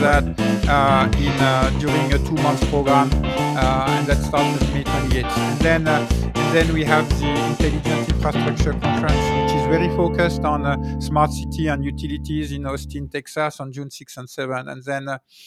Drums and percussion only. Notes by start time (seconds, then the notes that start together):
0.13 kick, closed hi-hat
0.38 open hi-hat
0.63 kick, snare
0.88 mid tom
1.00 floor tom
1.13 kick, crash
1.37 open hi-hat
1.62 kick, snare, closed hi-hat
1.87 open hi-hat
2.12 kick, closed hi-hat
2.37 open hi-hat
2.61 kick, snare, closed hi-hat
2.87 open hi-hat
3.12 kick, closed hi-hat
3.37 open hi-hat
3.62 kick, snare, closed hi-hat
3.87 open hi-hat
4.11 kick, closed hi-hat
4.37 open hi-hat
4.60 kick, snare, closed hi-hat
4.86 open hi-hat
5.11 kick, closed hi-hat
5.36 open hi-hat
5.60 kick, snare, closed hi-hat
5.86 open hi-hat
6.11 kick, closed hi-hat
6.35 open hi-hat
6.60 kick, snare, closed hi-hat
6.86 open hi-hat
7.11 kick, closed hi-hat
7.35 open hi-hat
7.60 kick, snare, closed hi-hat
7.85 open hi-hat
8.10 kick, high tom
8.22 high tom
8.35 mid tom
8.47 mid tom
8.60 kick, mid tom
8.72 mid tom
8.84 floor tom
8.97 floor tom
9.09 kick, floor tom, splash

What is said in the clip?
that uh, in uh, during a two month program, uh, and that starts May 28th. And then uh, and then we have the Intelligent Infrastructure Conference, which is very focused on uh, smart city and utilities in Austin, Texas, on June 6 and 7, and then uh,